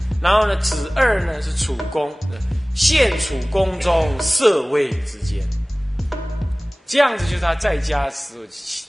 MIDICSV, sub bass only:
0, 0, Header, 1, 2, 480
1, 0, Start_track
1, 0, Tempo, 600000
1, 94, Time_signature, 4, 2, 24, 8
1, 6465, End_track
2, 0, Start_track
2, 0, Title_t, "Sub bass"
2, 0, Program_c, 0, 38
2, 0, Note_on_c, 0, 35, 80
2, 295, Note_off_c, 0, 35, 0
2, 330, Note_on_c, 0, 35, 93
2, 661, Note_off_c, 0, 35, 0
2, 713, Note_on_c, 0, 33, 85
2, 1051, Note_on_c, 0, 35, 92
2, 1063, Note_off_c, 0, 33, 0
2, 1381, Note_off_c, 0, 35, 0
2, 1430, Note_on_c, 0, 35, 104
2, 1508, Note_off_c, 0, 35, 0
2, 1912, Note_on_c, 0, 35, 79
2, 2216, Note_off_c, 0, 35, 0
2, 2249, Note_on_c, 0, 35, 96
2, 2581, Note_off_c, 0, 35, 0
2, 2632, Note_on_c, 0, 33, 86
2, 2972, Note_on_c, 0, 35, 99
2, 2984, Note_off_c, 0, 33, 0
2, 3302, Note_off_c, 0, 35, 0
2, 3352, Note_on_c, 0, 35, 100
2, 3429, Note_off_c, 0, 35, 0
2, 4170, Note_on_c, 0, 33, 105
2, 4501, Note_off_c, 0, 33, 0
2, 4553, Note_on_c, 0, 31, 94
2, 4892, Note_on_c, 0, 33, 98
2, 4904, Note_off_c, 0, 31, 0
2, 5222, Note_off_c, 0, 33, 0
2, 5270, Note_on_c, 0, 33, 99
2, 5348, Note_off_c, 0, 33, 0
2, 5752, Note_on_c, 0, 33, 79
2, 6056, Note_off_c, 0, 33, 0
2, 6091, Note_on_c, 0, 33, 103
2, 6421, Note_off_c, 0, 33, 0
2, 6465, End_track
0, 0, End_of_file